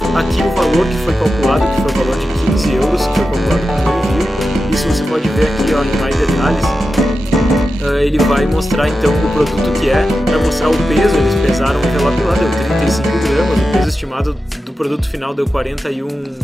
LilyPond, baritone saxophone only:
\new Staff \with { instrumentName = "Baritone saxophone" } { \clef bass \time 4/4 \key d \major \tempo 4 = 173 e,4. b,4. a,4~ | a,8 r4 e,4. d,4~ | d,4. a,4. g,4~ | g,4. d4 b,8 a,4~ |
a,4. e,4. d,4 | d,8 r8 d,8 d,8 r4. d,8 | r4. a,4. g,4~ | g,4. d4. e4~ |
e4. b,4. a,4~ | a,4. cis4. d4 | }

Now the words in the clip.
Aqui o valor que foi calculado, que foi o valor de 15 euros, que foi calculado para o meu envio. Isso você pode ver aqui ó, em mais detalhes uh, ele vai mostrar então o produto que é, vai mostrar o peso, eles pesaram o envelope lá, deu 35 gramas, o peso estimado do produto final deu 41,